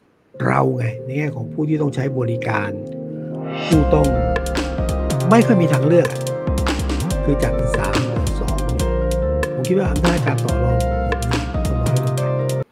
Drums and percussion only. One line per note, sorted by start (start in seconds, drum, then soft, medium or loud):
3.72 closed hi-hat medium
4.04 closed hi-hat medium
4.36 cross-stick loud
4.46 closed hi-hat medium
4.57 snare loud
4.57 clap medium
4.89 closed hi-hat medium
5.10 closed hi-hat medium
5.20 closed hi-hat medium
5.31 closed hi-hat soft
5.41 closed hi-hat medium
5.73 closed hi-hat medium
6.05 cross-stick loud
6.05 closed hi-hat medium
6.10 closed hi-hat medium
6.15 closed hi-hat medium
6.21 closed hi-hat soft
6.27 closed hi-hat medium
6.58 closed hi-hat medium
6.68 snare loud
6.68 clap loud
6.79 closed hi-hat medium
6.89 snare medium
7.00 closed hi-hat medium
7.10 closed hi-hat medium
7.42 closed hi-hat medium
7.74 cross-stick loud
7.84 closed hi-hat medium
7.95 snare loud
7.95 clap medium
8.27 closed hi-hat medium
8.48 closed hi-hat medium
8.58 closed hi-hat medium
8.69 closed hi-hat soft
8.79 closed hi-hat medium
9.11 closed hi-hat medium
9.43 cross-stick loud
9.43 closed hi-hat medium
9.65 closed hi-hat medium
9.96 closed hi-hat medium
10.06 snare loud
10.06 clap loud
10.17 closed hi-hat medium
10.27 cross-stick medium
10.38 closed hi-hat medium
10.49 closed hi-hat medium
10.80 closed hi-hat medium
11.12 cross-stick loud
11.22 closed hi-hat medium
11.33 snare loud
11.33 clap medium
11.65 closed hi-hat medium
11.86 closed hi-hat medium
11.96 closed hi-hat medium
12.07 closed hi-hat soft
12.18 closed hi-hat medium
12.49 closed hi-hat medium